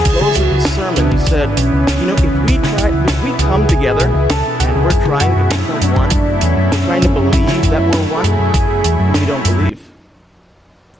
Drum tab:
CC |x---------------|----------------|----------------|----------------|
HH |x-x-x-x-x-x-x-x-|x-x-x-x-x-x-x-x-|x-x-x-x-x-x-x-x-|x-x-x-x-x-x-x-x-|
SD |----o-------o---|-o--o-------o---|----o-------o---|-o--o-------o---|
T2 |-o--------------|-o--------------|-o--------------|-o--------------|
BD |o------oo-----o-|o-o-----o-------|o------oo-----o-|o-o-----o-------|